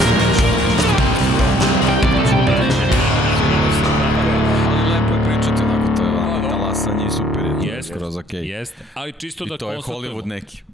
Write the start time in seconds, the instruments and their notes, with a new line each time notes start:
Already playing: overdriven electric guitar A#2 F3 A#3, lead electric guitar A#4
0.00 picked electric bass D1, snare
0.18 picked electric bass D1, overdriven electric guitar A#2 F3 A#3, open hi-hat
0.37 picked electric bass D1, overdriven electric guitar A#2 F3 A#3, kick, open hi-hat
0.58 picked electric bass D1, open hi-hat
0.69 snare
0.78 picked electric bass D1, snare, open hi-hat
0.97 picked electric bass C2, overdriven electric guitar C3 G3 C4, kick, open hi-hat
1.19 picked electric bass C2, open hi-hat
1.39 picked electric bass C2, kick, open hi-hat
1.58 picked electric bass C2, overdriven electric guitar C3 G3, snare, open hi-hat
1.62 overdriven electric guitar C4
1.81 picked electric bass C2, overdriven electric guitar C3 G3 C4, open hi-hat
1.89 lead electric guitar G5
2.03 picked electric bass C2, lead electric guitar D5, kick, high tom
2.18 lead electric guitar A4
2.25 picked electric bass C2, mid tom
2.32 lead electric guitar G5
2.47 picked electric bass C2, lead electric guitar D5, mid tom
2.62 lead electric guitar C5
2.69 picked electric bass C2, snare
2.90 picked electric bass D1, overdriven electric guitar D2 A2 D3, kick, crash
3.84 cross-stick